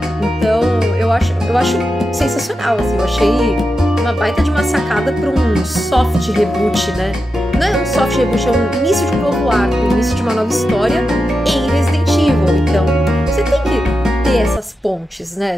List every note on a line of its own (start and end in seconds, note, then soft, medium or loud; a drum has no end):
0.00 0.56 D#2 medium
0.00 0.61 D#3 medium
0.00 0.61 A#3 medium
0.00 0.61 D#4 medium
0.00 0.60 F#4 medium
0.00 0.21 D#5 medium
0.00 high bongo medium
0.00 high conga soft
0.00 claves medium
0.00 maracas medium
0.22 0.61 A#4 medium
0.22 high bongo soft
0.22 high conga soft
0.22 maracas soft
0.42 high bongo medium
0.42 high conga medium
0.42 maracas soft
0.61 1.17 F#2 medium
0.61 0.80 A#3 soft
0.61 0.81 D#4 medium
0.61 0.81 F#4 medium
0.61 0.81 D#5 medium
0.61 high conga soft
0.61 maracas medium
0.81 1.01 A#4 medium
0.81 muted nylon-string guitar stroke medium
0.81 high bongo medium
0.81 high conga soft
0.81 claves medium
0.81 maracas medium
1.01 1.40 D#5 medium
1.01 high bongo soft
1.01 high conga soft
1.01 maracas soft
1.20 2.14 F2 medium
1.20 1.60 D#3 soft
1.20 1.60 A#3 soft
1.20 1.61 D#4 medium
1.20 1.61 F#4 soft
1.20 high bongo medium
1.20 low bongo medium
1.20 high conga medium
1.20 claves medium
1.20 maracas soft
1.40 1.60 G#4 medium
1.40 high bongo soft
1.40 high conga medium
1.40 maracas medium
1.60 2.24 F3 medium
1.60 2.19 G#3 medium
1.60 2.20 B3 medium
1.60 1.80 F4 medium
1.60 2.20 F4 medium
1.60 high bongo medium
1.60 high conga soft
1.60 maracas medium
1.80 2.19 G#4 medium
1.80 high conga soft
1.80 claves medium
1.80 maracas soft
2.00 high bongo soft
2.00 high conga medium
2.00 maracas soft
2.19 2.75 G#2 medium
2.19 2.39 G#3 medium
2.19 2.39 B3 soft
2.19 2.58 F4 medium
2.19 2.39 F4 medium
2.19 high bongo soft
2.19 high conga soft
2.19 maracas medium
2.39 muted nylon-string guitar stroke medium
2.39 high bongo medium
2.39 high conga soft
2.39 claves soft
2.39 maracas medium
2.60 2.98 G#4 medium
2.60 high bongo soft
2.60 high conga soft
2.60 maracas soft
2.78 3.72 A#1 medium
2.78 3.18 F3 medium
2.78 3.18 G#3 medium
2.78 3.18 B3 medium
2.78 3.18 F4 medium
2.78 high bongo medium
2.78 low bongo medium
2.78 high conga medium
2.78 maracas soft
2.98 3.37 D5 medium
2.98 high bongo soft
2.98 high conga soft
2.98 maracas medium
3.18 3.77 D3 medium
3.18 3.79 A#3 medium
3.18 3.78 D4 medium
3.18 3.77 F4 medium
3.18 high bongo medium
3.18 high conga soft
3.18 claves medium
3.18 maracas medium
3.38 3.77 A#4 medium
3.38 high bongo soft
3.38 high conga soft
3.38 maracas soft
3.58 high bongo medium
3.58 high conga medium
3.58 maracas soft
3.78 4.33 F2 medium
3.78 3.97 A#3 soft
3.78 3.98 D4 medium
3.78 3.97 F4 medium
3.78 3.97 D5 medium
3.78 high conga soft
3.78 maracas medium
3.97 4.17 A#4 medium
3.97 muted nylon-string guitar stroke medium
3.97 high bongo medium
3.97 high conga soft
3.97 claves medium
3.97 maracas medium
4.17 4.56 D5 medium
4.17 high bongo soft
4.17 high conga soft
4.17 maracas soft
4.37 5.30 D#2 medium
4.37 4.76 D3 medium
4.37 4.76 A#3 soft
4.37 4.77 D4 medium
4.37 4.77 F4 medium
4.37 high bongo medium
4.37 low bongo medium
4.37 high conga medium
4.37 claves soft
4.37 maracas soft
4.57 4.76 F#4 medium
4.57 high bongo soft
4.57 high conga medium
4.57 maracas medium
4.76 5.35 D#3 medium
4.76 5.35 A#3 medium
4.76 4.96 D#4 medium
4.76 5.36 D#4 medium
4.76 5.34 F#4 medium
4.76 high bongo medium
4.76 high conga medium
4.76 maracas medium
4.96 5.35 F#4 medium
4.96 high conga medium
4.96 claves medium
4.96 maracas soft
5.16 high bongo soft
5.16 high conga medium
5.16 maracas soft
5.36 5.91 D#2 medium
5.36 5.55 A#3 medium
5.36 5.75 D#4 medium
5.36 5.55 D#4 medium
5.36 5.55 F#4 medium
5.36 high bongo soft
5.36 high conga medium
5.36 maracas medium
5.55 muted nylon-string guitar stroke soft
5.55 high bongo medium
5.55 low conga medium
5.55 claves soft
5.55 maracas medium
5.75 6.14 F#4 medium
5.75 high bongo medium
5.75 low conga medium
5.75 maracas soft
5.95 6.88 D#2 medium
5.95 6.33 D#3 soft
5.95 6.34 A#3 medium
5.95 6.34 D#4 medium
5.95 6.35 F#4 medium
5.95 low bongo medium
5.95 maracas soft
6.15 6.34 D#5 medium
6.15 low bongo medium
6.15 low conga loud
6.15 maracas medium
6.34 6.73 D#3 medium
6.34 6.74 F#3 medium
6.34 6.74 A#3 medium
6.34 6.74 F4 medium
6.34 high bongo medium
6.34 high conga soft
6.34 claves medium
6.34 maracas medium
6.54 6.74 F#4 medium
6.54 high bongo soft
6.54 high conga soft
6.54 maracas soft
6.74 7.13 D#3 soft
6.74 7.13 F#3 soft
6.74 7.13 A#3 soft
6.74 6.94 D#4 medium
6.74 7.14 F4 medium
6.74 high bongo medium
6.74 high conga medium
6.74 maracas soft
6.94 7.49 A#1 medium
6.94 high conga soft
6.94 maracas medium
7.13 muted nylon-string guitar stroke medium
7.13 high bongo medium
7.13 high conga soft
7.13 claves medium
7.13 maracas medium
7.34 7.53 F#3 medium
7.34 7.53 A#3 medium
7.34 7.53 F4 medium
7.34 7.72 A#4 medium
7.34 high bongo soft
7.34 high conga soft
7.34 maracas soft
7.53 8.46 A#1 medium
7.53 7.72 D#3 soft
7.53 7.73 F#3 soft
7.53 7.73 A#3 medium
7.53 7.72 F4 soft
7.53 high bongo medium
7.53 low bongo medium
7.53 high conga medium
7.53 claves medium
7.53 maracas soft
7.73 7.93 F#3 soft
7.73 7.93 A#3 medium
7.73 7.93 C#4 medium
7.73 7.92 F4 medium
7.73 high bongo soft
7.73 high conga medium
7.73 maracas medium
7.93 8.31 F3 medium
7.93 8.32 G#3 medium
7.93 8.32 C#4 medium
7.93 8.13 C#4 medium
7.93 8.33 F4 medium
7.93 high bongo medium
7.93 high conga soft
7.93 maracas medium
8.12 8.52 F4 medium
8.12 high conga soft
8.12 claves medium
8.12 maracas soft
8.33 8.71 F3 soft
8.33 8.72 G#3 soft
8.33 8.72 C#4 soft
8.33 8.72 F4 soft
8.33 high bongo medium
8.33 high conga medium
8.33 maracas soft
8.53 9.08 F2 medium
8.53 8.91 C#4 medium
8.53 high bongo soft
8.53 high conga soft
8.53 maracas medium
8.72 muted nylon-string guitar stroke medium
8.72 high bongo medium
8.72 high conga soft
8.72 claves medium
8.72 maracas medium
8.91 9.10 G#3 medium
8.91 9.10 C#4 medium
8.91 9.11 F4 medium
8.91 9.31 F4 medium
8.91 high bongo soft
8.91 high conga soft
8.91 maracas soft
9.11 10.05 B1 medium
9.11 9.30 F3 medium
9.11 9.30 G#3 medium
9.11 9.31 C#4 medium
9.11 9.30 F4 medium
9.11 high bongo medium
9.11 low bongo medium
9.11 high conga medium
9.11 maracas soft
9.31 9.51 G#3 medium
9.31 9.51 C#4 medium
9.31 9.50 F4 medium
9.31 9.70 B4 medium
9.31 high bongo soft
9.31 high conga soft
9.31 maracas medium
9.51 9.90 B2 medium
9.51 9.89 D#3 medium
9.51 9.89 A#3 medium
9.51 9.90 B3 medium
9.51 9.90 F#4 medium
9.51 high bongo medium
9.51 high conga soft
9.51 claves medium
9.51 maracas medium
9.71 9.90 D#4 medium
9.71 high bongo soft
9.71 high conga soft
9.71 maracas soft
9.90 10.29 D#3 soft
9.90 10.29 A#3 medium
9.90 10.10 B3 medium
9.90 10.29 B3 medium
9.90 10.29 F#4 soft
9.90 high bongo medium
9.90 high conga medium
9.90 maracas soft
10.10 10.66 F#2 medium
10.10 10.49 D#4 medium
10.10 high conga soft
10.10 maracas medium
10.30 muted nylon-string guitar stroke medium
10.30 high bongo medium
10.30 high conga soft
10.30 claves medium
10.30 maracas medium
10.50 10.68 D#3 medium
10.50 10.69 A#3 medium
10.50 10.69 B3 medium
10.50 10.69 F#4 medium
10.50 10.89 F#4 medium
10.50 high bongo soft
10.50 high conga soft
10.50 maracas soft
10.68 11.62 A#1 medium
10.68 10.89 D#3 medium
10.68 10.89 A#3 medium
10.68 10.89 B3 medium
10.68 10.88 F#4 medium
10.68 high bongo medium
10.68 low bongo medium
10.68 high conga medium
10.68 claves medium
10.68 maracas soft
10.88 11.08 D#3 soft
10.88 11.08 A#3 medium
10.88 11.09 A#3 medium
10.88 11.09 B3 medium
10.88 11.08 F#4 medium
10.88 high bongo soft
10.88 high conga medium
10.88 maracas medium
11.08 11.47 F3 medium
11.08 11.48 G#3 medium
11.08 11.28 A#3 medium
11.08 11.48 D4 medium
11.08 11.48 F4 medium
11.08 high bongo medium
11.08 high conga soft
11.08 maracas medium
11.28 11.67 D4 medium
11.28 high conga soft
11.28 claves medium
11.28 maracas soft
11.48 11.87 F3 soft
11.48 11.87 G#3 soft
11.48 11.88 D4 soft
11.48 11.88 F4 medium
11.48 high bongo medium
11.48 high conga medium
11.48 maracas soft
11.68 12.24 F2 medium
11.68 12.07 A#3 medium
11.68 high bongo soft
11.68 high conga soft
11.68 maracas medium
11.86 muted nylon-string guitar stroke medium
11.86 high bongo medium
11.86 high conga soft
11.86 claves medium
11.86 maracas medium
12.07 12.27 G#3 medium
12.07 12.46 D4 medium
12.07 12.27 D4 medium
12.07 12.26 F4 medium
12.07 high bongo soft
12.07 high conga soft
12.07 maracas soft
12.27 13.20 D#2 medium
12.27 12.47 F3 medium
12.27 12.47 G#3 medium
12.27 12.46 D4 medium
12.27 12.46 F4 medium
12.27 high bongo medium
12.27 low bongo medium
12.27 high conga medium
12.27 maracas soft
12.47 12.67 G#3 soft
12.47 12.66 D4 medium
12.47 12.66 F4 medium
12.47 12.86 A#4 medium
12.47 high bongo soft
12.47 high conga soft
12.47 maracas medium
12.67 13.05 D#3 medium
12.67 13.06 A#3 medium
12.67 13.06 C#4 medium
12.67 13.07 F#4 medium
12.67 high bongo medium
12.67 high conga soft
12.67 claves medium
12.67 maracas medium
12.87 13.06 C#4 medium
12.87 high bongo soft
12.87 high conga soft
12.87 maracas soft
13.06 13.45 D#3 medium
13.06 13.45 A#3 soft
13.06 13.26 A#3 medium
13.06 13.45 C#4 medium
13.06 13.45 F#4 soft
13.06 high bongo medium
13.06 high conga medium
13.06 maracas soft
13.26 13.82 A#1 medium
13.26 13.65 C#4 medium
13.26 high conga soft
13.26 maracas medium
13.46 muted nylon-string guitar stroke medium
13.46 high bongo medium
13.46 high conga soft
13.46 claves medium
13.46 maracas medium
13.65 13.84 A#3 medium
13.65 13.85 C#4 medium
13.65 14.04 D#4 medium
13.65 13.84 F#4 medium
13.65 high bongo soft
13.65 high conga soft
13.65 maracas soft
13.85 14.57 A#1 medium
13.85 14.04 D#3 medium
13.85 14.05 A#3 medium
13.85 14.04 C#4 medium
13.85 14.04 F#4 medium
13.85 high bongo medium
13.85 low bongo medium
13.85 high conga medium
13.85 claves medium
13.85 maracas soft
14.05 14.24 A#3 medium
14.05 14.24 C#4 soft
14.05 14.24 F#4 medium
14.05 high bongo soft
14.05 high conga medium
14.05 maracas medium
14.24 14.57 F3 medium
14.24 14.57 G#3 medium
14.24 14.44 A#3 medium
14.24 14.57 D4 medium
14.24 14.57 F4 medium
14.24 high bongo medium
14.24 high conga soft
14.24 maracas medium
14.45 14.57 D4 medium
14.45 high conga soft
14.45 claves medium
14.45 maracas soft